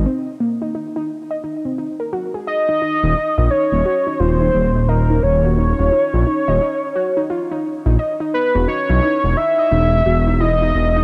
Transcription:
X:1
M:4/4
L:1/16
Q:"Swing 16ths" 1/4=87
K:Ebdor
V:1 name="Soft synth lead"
z12 z2 e2- | e4 d4 c4 B2 d2- | d12- d2 z2 | =B2 d4 =e6 _e4 |]
V:2 name="Synth pluck"
C z B, E E E z e E C E B G A e E | E z E e E z G E F E z E e E z G | E F E z E e E z G E F E z E e E | z G E =E _E z E e E z G E =E _E z E |]
V:3 name="Detuned saw bass" clef=bass
z16 | z E,,, z B,,, z E,,, z2 E,,,2 E,,,4 E,,,2- | E,,, E,,, z B,,, z E,,, z6 z B,,, z2 | z =E,,, z =B,,, z E,,, z2 E,,,2 E,,,4 E,,,2 |]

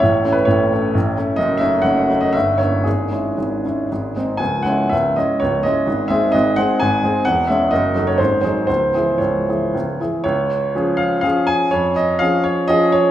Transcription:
X:1
M:3/4
L:1/16
Q:1/4=124
K:C#m
V:1 name="Grand piano"
c3 B c6 z2 | d2 e2 f3 d e2 _d2 | G8- G2 z2 | g2 f2 e2 d2 c2 d2- |
d2 e2 d2 f2 g4 | f2 e2 d3 c ^B2 B2 | ^B4 c6 z2 | [K:Db] d6 f2 f2 a2 |
d2 e2 f2 d2 e2 d2 |]
V:2 name="Grand piano" clef=bass
[A,,,A,,]2 [A,CE]2 [A,,,A,,]2 [A,CE]2 [A,,,A,,]2 [A,CE]2 | [F,,,F,,]2 [A,CD]2 [F,,,F,,]2 [A,CD]2 [=G,,,=G,,]2 [_B,_DE]2 | [G,,,G,,]2 [G,CE]2 [G,,,G,,]2 [G,CE]2 [G,,,G,,]2 [G,^B,D]2 | [C,,,C,,]2 [G,CE]2 [C,,,C,,]2 [G,CE]2 [C,,,C,,]2 [G,CE]2 |
[G,,,G,,]2 [G,^B,G]2 [G,,,G,,]2 [G,B,G]2 [G,,,G,,]2 [G,B,G]2 | [E,,,E,,]2 [G,CG]2 [F,,,F,,]2 [F,DA]2 [G,,,G,,]2 [F,DG]2 | [C,,,C,,]2 [E,EG]2 [C,,,C,,]2 [E,EG]2 [C,,,C,,]2 [E,EG]2 | [K:Db] D,,4 [F,DA]4 [F,DA]4 |
F,,4 [F,DA]4 [F,DA]4 |]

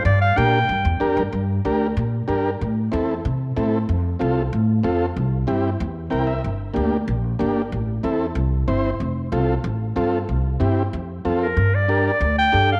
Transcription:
X:1
M:4/4
L:1/8
Q:1/4=187
K:Gdor
V:1 name="Clarinet"
d f g4 z2 | z8 | z8 | z8 |
z8 | z8 | z8 | z8 |
z6 z B- | B d2 d2 g2 f |]
V:2 name="Transistor combo organ"
z2 [DGB] z3 [DGB] z | z2 [DGB] z3 [DGB] z | z2 [CEA] z3 [CEA] z | z2 [CFA] z3 [CFA] z |
z2 [CEG] z3 [CEBg] e | z2 [B,DG] z3 [B,DG] z | z2 [CEA] z3 [CEc] z | z2 [CFA] z3 [CFA] z |
z2 [CEG] z3 [CFA] z | z2 [DGB] z3 [DGA] z |]
V:3 name="Upright bass" clef=bass
G,,2 B,,2 G,, E,, F,, G,, | G,,2 D,,2 B,,2 G,,2 | A,,2 E,,2 C,2 A,,2 | F,,2 C,,2 A,,2 F,,2 |
C,,2 G,,2 E,,2 C,,2 | G,,,2 D,,2 B,,,2 G,,,2 | A,,,2 E,,2 C,,2 G,,,2 | F,,,2 C,,2 A,,,2 G,,2 |
C,,2 G,,2 F,,2 F,,2 | G,,4 D,,2 G,,2 |]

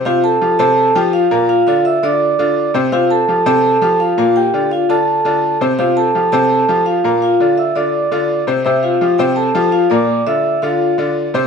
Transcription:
X:1
M:4/4
L:1/8
Q:1/4=167
K:F
V:1 name="Vibraphone"
[Ff] [Aa]2 [Aa]2 [Gg] [Ff]2 | [Ff] [Ff] [ee'] [dd']4 z | [Ff] [Aa]2 [Aa]3 [Ff] [Ff] | [Gg]2 [Ff] [Aa]4 z |
[Ff] [Aa]2 [Aa]3 [Ff]2 | [Ff]2 [ee'] [dd']4 z | [ee'] [Ff]2 [Gg] [Aa]2 [Ff] [dd']- | [dd'] [ee']2 [Ff]2 z3 |]
V:2 name="Grand piano"
[C,Cc]2 [F,FG] [C,Cc]2 [F,FG]2 [B,,B,B]- | [B,,B,B] [D,DF]2 [D,DF]2 [D,DF]2 [C,Cc] | [C,Cc]2 [F,FG] [C,Cc]2 [F,FG]2 [B,,B,B]- | [B,,B,B] [D,DF]2 [D,DF]2 [D,DF]2 [C,Cc] |
[C,Cc]2 [F,FG] [C,Cc]2 [F,FG]2 [B,,B,B]- | [B,,B,B] [D,DF]2 [D,DF]2 [D,DF]2 [C,Cc] | [C,Cc]2 [F,FG] [C,Cc]2 [F,FG]2 [B,,B,B]- | [B,,B,B] [D,DF]2 [D,DF]2 [D,DF]2 [C,Cc] |]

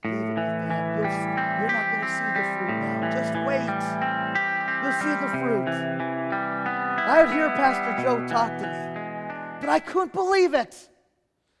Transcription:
X:1
M:4/4
L:1/8
Q:1/4=91
K:Am
V:1 name="Clean electric guitar" clef=bass
A,, E, E, G, C G C G, | A,, E, E, G, C G C G, | C, E, E, G, B, E B, G, | B,, E, E, ^G, D E D G, |]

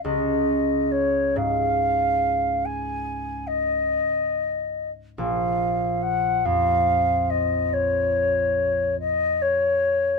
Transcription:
X:1
M:12/8
L:1/8
Q:3/8=47
K:Db
V:1 name="Flute"
e2 d f3 a2 e3 z | f2 g f2 e d3 e d2 |]
V:2 name="Harp" clef=bass
D,,3 A,,8- A,, | B,,,3 F,,8- F,, |]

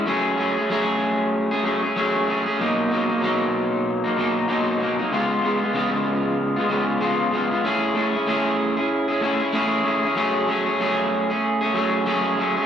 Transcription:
X:1
M:4/4
L:1/16
Q:"Swing 16ths" 1/4=95
K:F#
V:1 name="Clean electric guitar"
[F,=A,CG]2 [F,A,CG] [A,CG] [F,A,CG]4- [F,A,CG] [A,CG] [F,A,CG] [A,CG] [F,A,CG]2 [F,A,CG] [A,CG] | [B,,F,A,D]2 [B,,F,A,D] [F,A,D] [B,,F,A,D]4- [B,,F,A,D] [F,A,D] [B,,F,A,D]2 [B,,F,A,D]2 [B,,F,A,D] [F,A,D] | [C,G,B,E]2 [C,G,B,E] [G,B,E] [C,G,B,E]4- [C,G,B,E] [G,B,E] [C,G,B,E]2 [C,G,B,E]2 [C,G,B,E] [G,B,E] | [=A,C=EG]2 [A,CEG] [CEG] [A,CEG]3 [CEG]2 [CEG] [A,CEG] [CEG] [A,CEG]2 [A,CEG] [CEG] |
[F,=A,CG]2 [F,A,CG] [A,CG] [F,A,CG]3 [A,CG]2 [A,CG] [F,A,CG]2 [F,A,CG]2 [F,A,CG] [A,CG] |]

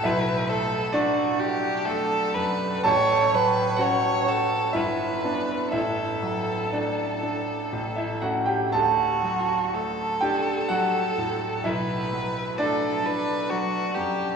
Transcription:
X:1
M:3/4
L:1/16
Q:1/4=63
K:D
V:1 name="Violin"
B2 A2 F2 G2 A2 B2 | c2 B2 c2 A2 B4 | A8- A2 z2 | F4 A8 |
B4 A2 B2 F2 G2 |]
V:2 name="Grand piano"
[Ee]4 [Dd]8 | [Aa]4 [Ff]4 [Ee]4 | [Ee]4 [Dd]4 z [Ee] [Ff] [Gg] | [Aa]6 [Gg]2 [Ff]4 |
[Ee]4 [Dd]8 |]
V:3 name="Grand piano" clef=bass
B,,,2 A,4 F2 A,2 F,,2 | A,,,2 F,2 C2 F2 G,,,2 [B,D]2 | A,,,2 F,2 A,2 D2 A,,,2 [A,C]2 | D,,2 F,2 A,2 D2 F,2 A,,2 |
B,,,2 F,2 A,2 D2 F,2 F,,2 |]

